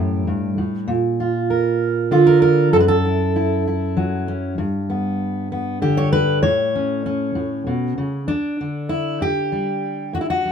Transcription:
Already playing: F#2 A2 E4 G4
0.27 G2
0.58 A2
0.88 A#2
1.20 F4
1.50 A#4
2.11 D3 F4
2.27 A#4
2.42 A#4
2.73 F#2 A4
2.80 B4
2.88 A4
3.05 E4
3.36 E4
3.67 E4
3.97 F#3
4.28 C#4
4.58 G2
4.90 B3
5.52 B3
5.82 D3 G4
5.97 C#5
6.13 B4
6.43 A2 C#5
6.75 C#4
7.06 C#4
7.35 A2
7.67 B2
7.98 C#3
8.28 D2 D4
8.61 D3
8.89 E4
9.21 G2 G4
9.52 G3
10.13 G2 F#4
10.21 E4
10.30 F#4
10.45 G3

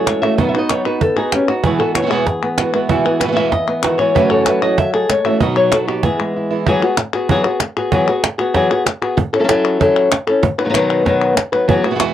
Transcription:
Already playing: E3 A3 C#4 F#4 A4
0.06 G#3 C#5, cajon slap, clap
0.22 E3 A3 C#4 F#4 E5
0.38 B2 F#3 B3 D#4 F#4 D#5, cajon bass
0.49 E5
0.54 B3 D#4 F#4
0.58 D#5
0.69 F#3 B3 D#4 F#4 C#5, cajon slap, clap
0.86 B3 D#4 F#4 B4
1.01 A4, muted nylon-string guitar stroke, cajon bass
1.16 B3 D#4 F#4 G#4
1.32 C#4 G4, cajon slap, clap
1.48 B3 D#4 F#4, cajon slap
1.64 E2 B2 E3 G#3 B3 F#4 G#4, cajon bass
1.79 E3 G#3 B3 F#4 A4
1.94 E3 G#3 B3 F#4 C#5, cajon slap, clap
2.02 B2 E3 G#3 B3 F#4
2.07 B2 E3 G#3 B3 F#4 G#4
2.11 E2 B2 E3 G#3 B3 F#4
2.27 muted nylon-string guitar stroke, cajon bass, cajon slap
2.43 B3
2.58 E3 G#3 B3 F#4 B4, cajon slap, clap
2.74 E3 G#3 B3 F#4
2.89 E2 B2 E3 G#3 B3 F#4 E5, cajon bass
3.04 E3 G#3 B3 F#4 G#4
3.20 B2 E3 G#3 B3 F#4 B4, cajon slap, clap
3.24 B2 E3 G#3 F#4
3.28 B2 E3 G#3 B3 F#4
3.33 E2 B2 B3 F#4 E5
3.37 E3 G#3 B3 F#4
3.51 D#5, muted nylon-string guitar stroke, cajon bass, cajon slap
3.68 B3
3.83 D#3 E3 G#3 B3 F#4, cajon slap, clap
3.98 E3 G#3 B3 F#4 C#5, cajon slap
4.15 F#2 C#3 E3 F#3 A3 C#4 F#4 B4, cajon bass
4.31 A4 C#5
4.46 E3 A3 C#4 F#4 B4, cajon slap, clap
4.62 E3 A3 C#4 F#4 D#5, cajon slap
4.78 E5, muted nylon-string guitar stroke, cajon bass
4.93 G#4 A4
5.09 G#3 C#5, cajon slap, clap
5.24 E3 A3 C#4 F#4 E5, cajon slap
5.40 B2 F#3 B3 D#4 F#4 D#5, cajon bass
5.56 F#3 C#5
5.72 F#3 B3 D#4 F#4 A4, cajon slap, clap
5.87 B3 D#4 F#4 G4, cajon slap
6.03 E3 G#3 B3 E4 G#4, muted nylon-string guitar stroke, cajon bass
6.20 G#3
6.36 E4
6.50 E3 G#3 B3 E4
6.67 E3 F#3 B3 F#4 G#4, cajon bass
6.83 B3 F#4 G#4
6.97 muted nylon-string guitar stroke, cajon slap, clap
7.13 B3 F#4 G#4, cajon slap
7.29 E3 F#3 B3 F#4 G#4, cajon bass
7.44 B3 F#4 G#4
7.60 muted nylon-string guitar stroke, cajon slap, clap
7.77 B3 F#4 G#4
7.92 E3 F#3 B3 F#4 G#4, cajon bass
8.08 B3 F#4 G#4
8.24 muted nylon-string guitar stroke, cajon slap, clap
8.38 B3 F#4 G#4
8.54 E3 F#3 B3 F#4 G#4, cajon bass, cajon slap
8.70 B3 F#4 G#4
8.86 muted nylon-string guitar stroke, cajon slap, clap
9.02 B3 F#4 G#4
9.17 muted nylon-string guitar stroke, cajon bass
9.33 C#4 E4 A4
9.39 F#3 C#4 E4 A4
9.44 F#3 C#4 E4 A4
9.48 F#3 C#4 E4 A4, cajon slap, clap
9.80 F#3 C#4 E4 A4, cajon bass
10.11 muted nylon-string guitar stroke, cajon slap, clap
10.27 C#4 E4 A4
10.43 muted nylon-string guitar stroke, cajon bass
10.58 F#3 B3 D#4 B4
10.64 D#3 F#3 B3 D#4 B4
10.69 D#3 F#3 B3 D#4 B4
10.74 B2 D#3 F#3 B3 D#4 B4, cajon slap, clap
11.05 B2 D#3 F#3 B3 D#4 B4, cajon bass, cajon slap
11.36 muted nylon-string guitar stroke, cajon slap, clap
11.52 F#3 B3 D#4 B4, cajon slap
11.68 E3 F#3 B3 F#4 G#4, muted nylon-string guitar stroke, cajon bass
11.83 E3 G#3 B3 F#4 G#4
11.91 B2 E3 G#3 B3 F#4
11.95 B2 E3 G#3 B3 F#4, muted nylon-string guitar stroke
12.00 E2 B2 E3 G#3 B3 F#4, cajon slap, clap

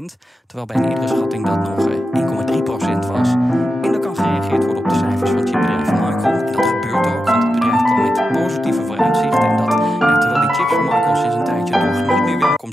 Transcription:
0.75 C3 E4
1.10 C4 E4 G4
1.44 G2
1.78 C4 E4 G4
2.13 C3 E4
2.47 C4 E4 G4
2.81 G2
3.15 B1 B2
3.49 C3 E4
3.83 C4 E4 G4
4.18 G2
4.51 C4 E4 G4
4.85 G2 B3
5.22 B3 F4 G4
5.54 D2
5.88 G#1 G#2
6.24 C3 E4 G4 E5 G5
6.58 G3 E4 G4 B4 G5 B5
6.93 G2 C5 G5 C6
7.27 A#1 A#2 E5 C6 E6
7.61 B2 D6
7.73 A5
7.85 B5
7.97 G3 D4 G4 A4 A5
8.17 G4 E5 G5
8.30 C3 E4
8.65 G3 C4 E4
8.99 D2 D3 A4 F5 A5
9.32 A1 A2 C5 A5 C6
9.68 F3 A3 D4 D5 A5 D6
10.01 D2 D3 F5 D6 F6
10.35 C#3 E6
10.49 B5
10.60 C#6
10.70 E3 A3 E4 B4 B5
10.91 A4 F5 A5
11.04 D3 F4
11.40 F3 C4 D4
11.73 G2 B3 G4 D5 G5
12.09 F3 B3 D4 B4 G5 B5
12.42 D3 D5 B5 D6

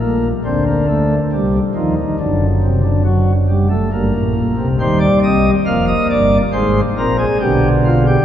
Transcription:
Already playing: A#1 A#2
0.00 A#3
0.45 D2 D3 C4
0.67 A#3
0.88 A3
1.32 C2 C3 G3
1.75 D#2 D#3 F3
1.97 D#3
2.20 F#1 F#2 D3
2.63 C3
2.83 D3
3.05 F#3
3.49 G3
3.70 A3
3.92 G1 G2 A#3
4.14 A1 A2
4.35 A#1 A#2
4.57 C2 C3
4.80 D#2 D#3 G3 C5
5.00 D5
5.23 C2 C3 D#5
5.66 F1 F2 A#3 F5
5.88 D#5
6.10 G1 G2 D5
6.53 G#1 G#2 G#3 C5
6.98 A#1 A#2 C4 A#4
7.19 G#4
7.40 B1 B2 D3 G4
7.85 F4
8.07 G4

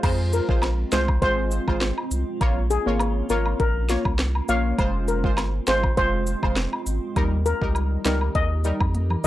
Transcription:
0.03 F2 G#3 C4 F4 C5, kick, closed hi-hat, crash, high woodblock
0.33 A#4, closed hi-hat, cabasa
0.49 A#1 G#3 F4 C5, kick
0.62 cross-stick, snare, closed hi-hat, high woodblock
0.92 C2 G#3 F4 C5, cross-stick, snare, closed hi-hat, cabasa
1.08 kick, high woodblock
1.22 G#1 G#3 F4 C5, kick, closed hi-hat
1.51 closed hi-hat, cabasa
1.68 G#1 G#3 F4 C5, kick, high woodblock
1.81 cross-stick, snare, closed hi-hat
1.98 high woodblock
2.11 C2, closed hi-hat, cabasa
2.41 A#1 A#3 C#4 F4 C#5, kick, closed hi-hat, high woodblock
2.70 G#4, closed hi-hat, cabasa
2.86 G#1 A#3 F4 C#5
3.00 cross-stick, closed hi-hat, high woodblock
3.29 G#1 A#3 F4 A#4 C#5, closed hi-hat, cabasa
3.46 high woodblock
3.60 A#1 A#4, kick, closed hi-hat
3.89 A#3 F4 C#5, snare, closed hi-hat, cabasa
4.05 C2, kick, high woodblock
4.19 cross-stick, snare, closed hi-hat
4.35 high woodblock
4.48 A#1 A#3 F4 C#5 F5, closed hi-hat, cabasa
4.78 F1 G#3 C4 F4 C5, kick, closed hi-hat, high woodblock
5.08 A#4, closed hi-hat, cabasa
5.24 G1 G#3 F4 C5, kick
5.37 cross-stick, snare, closed hi-hat, high woodblock
5.67 G#1 G#3 F4 C5, cross-stick, snare, closed hi-hat, cabasa
5.83 kick, high woodblock
5.97 F1 G#3 F4 C5, kick, closed hi-hat
6.27 closed hi-hat, cabasa
6.43 F1 G#3 F4 C5, kick, high woodblock
6.56 cross-stick, snare, closed hi-hat
6.73 high woodblock
6.86 G#1, closed hi-hat, cabasa
7.16 D#2 D#3 G3 D#4 G4 A#4, kick, closed hi-hat, high woodblock
7.46 A#4, closed hi-hat, cabasa
7.61 C#2 G3 D#4 A#4, kick
7.75 closed hi-hat, high woodblock
8.05 C#2 G3 D#4 A#4, cross-stick, snare, closed hi-hat, cabasa
8.21 high woodblock
8.35 D#2 D#5, kick, closed hi-hat
8.64 G3 D#4 A#4, closed hi-hat, cabasa
8.80 F2, kick, high woodblock
8.94 closed hi-hat, high tom
9.10 mid tom, high woodblock

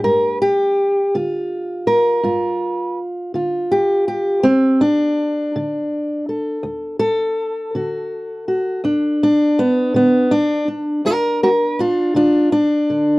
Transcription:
0.04 G2 A#4
0.42 G4
1.15 D3 F4
1.87 A#4
2.23 G2 F4
3.34 D3 F4
3.72 G4
4.08 G4
4.43 D2 C4
4.81 D4
5.56 D3
6.29 A4
6.63 D2
6.99 A4
7.75 D3 F#4
8.48 F#4
8.84 D2 D4
9.23 D4
9.59 B3
9.94 D3 B3
10.31 D4
10.68 D4
11.05 D2 F#4 A#4
11.43 F#4 A#4
11.79 D4 F4
12.14 D3 D4 F4
12.52 D4
12.90 D3

